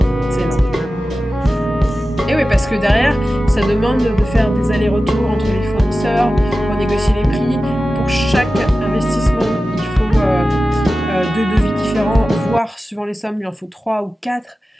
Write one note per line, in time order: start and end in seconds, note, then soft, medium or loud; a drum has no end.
0.00 0.70 G#1 medium
0.00 1.14 B2 medium
0.00 1.13 D#3 medium
0.00 0.76 B3 loud
0.00 1.14 C#4 medium
0.00 1.14 F#4 medium
0.00 1.13 A#4 medium
0.00 kick loud
0.00 closed hi-hat medium
0.22 closed hi-hat soft
0.38 closed hi-hat medium
0.59 kick medium
0.73 1.42 B1 medium
0.73 1.34 A#3 medium
0.73 cross-stick medium
0.73 closed hi-hat medium
1.10 closed hi-hat medium
1.32 1.48 C#4 medium
1.44 2.14 A#1 medium
1.44 2.57 D#3 medium
1.44 2.58 A#3 medium
1.44 2.58 B3 medium
1.44 2.59 C#4 medium
1.44 2.04 D#4 loud
1.44 2.59 G#4 medium
1.44 kick medium
1.44 closed hi-hat medium
1.82 kick medium
1.82 closed hi-hat medium
2.17 2.54 G#1 medium
2.17 2.93 C#4 medium
2.17 cross-stick medium
2.17 closed hi-hat medium
2.53 2.88 F1 medium
2.53 kick medium
2.53 closed hi-hat medium
2.88 3.63 F#1 medium
2.88 4.02 E3 medium
2.88 4.02 A3 medium
2.88 4.02 B3 medium
2.88 4.03 C#4 medium
2.88 4.03 G#4 medium
2.88 kick medium
2.88 closed hi-hat medium
2.92 3.60 B3 loud
3.11 closed hi-hat medium
3.27 closed hi-hat medium
3.48 kick medium
3.58 3.66 G#3 medium
3.58 cross-stick loud
3.58 closed hi-hat medium
3.63 4.31 G#1 medium
3.63 4.24 A3 medium
3.99 closed hi-hat medium
4.18 4.38 C#4 medium
4.18 kick medium
4.32 5.04 B1 medium
4.32 5.46 E3 medium
4.32 4.42 G#3 soft
4.32 5.47 B3 medium
4.32 5.47 C#4 medium
4.32 5.48 G#4 medium
4.32 kick medium
4.37 5.50 A3 medium
4.37 4.83 B3 medium
4.37 closed hi-hat medium
4.73 closed hi-hat medium
5.07 5.42 C#2 medium
5.07 5.82 A3 medium
5.07 cross-stick loud
5.07 closed hi-hat medium
5.44 5.78 G1 medium
5.44 closed hi-hat medium
5.78 6.52 G#1 medium
5.78 6.92 D#3 medium
5.78 7.61 G#3 medium
5.78 6.92 A#3 medium
5.78 6.92 B3 medium
5.78 6.93 C#4 medium
5.78 6.93 F#4 medium
5.78 kick loud
5.78 closed hi-hat medium
6.00 closed hi-hat medium
6.17 closed hi-hat medium
6.38 kick medium
6.51 7.21 F#1 medium
6.51 cross-stick medium
6.51 closed hi-hat medium
6.89 closed hi-hat medium
7.08 kick medium
7.23 7.93 A#1 medium
7.23 8.36 D#3 medium
7.23 8.37 A#3 medium
7.23 8.37 B3 medium
7.23 8.37 C#4 medium
7.23 7.33 E4 medium
7.23 kick medium
7.33 8.41 F#4 medium
7.63 8.36 C#4 medium
7.97 8.34 B1 medium
8.33 8.67 G1 medium
8.33 9.78 D#4 loud
8.33 snare medium
8.55 snare medium
8.67 9.38 G#1 medium
8.67 9.81 D#3 medium
8.67 9.81 A#3 medium
8.67 9.82 B3 medium
8.67 9.82 C#4 medium
8.67 9.82 F#4 medium
8.67 kick loud
8.67 closed hi-hat loud
9.06 closed hi-hat medium
9.26 kick medium
9.40 10.10 A#1 medium
9.40 snare loud
9.40 closed hi-hat medium
9.77 10.11 F#4 medium
9.77 closed hi-hat medium
9.96 kick medium
10.10 10.82 B1 medium
10.10 11.25 D#3 medium
10.10 11.25 A#3 medium
10.10 11.26 B3 medium
10.10 11.26 C#4 medium
10.10 10.17 A#4 medium
10.10 kick medium
10.14 11.27 D#4 medium
10.14 10.89 G#4 loud
10.14 closed hi-hat medium
10.50 closed hi-hat medium
10.71 closed hi-hat medium
10.85 11.54 D#2 medium
10.85 11.62 F#4 loud
10.85 snare loud
10.85 closed hi-hat loud
11.23 closed hi-hat medium
11.57 12.26 G#1 medium
11.57 12.58 D#3 medium
11.57 12.58 A#3 medium
11.57 12.58 B3 medium
11.57 12.58 C#4 medium
11.57 11.94 D#4 loud
11.57 12.58 G#4 medium
11.57 kick loud
11.57 closed hi-hat medium
11.78 closed hi-hat medium
11.95 12.58 C#4 loud
11.95 closed hi-hat medium
12.15 kick medium
12.29 12.58 A#1 medium
12.29 snare loud
12.29 closed hi-hat medium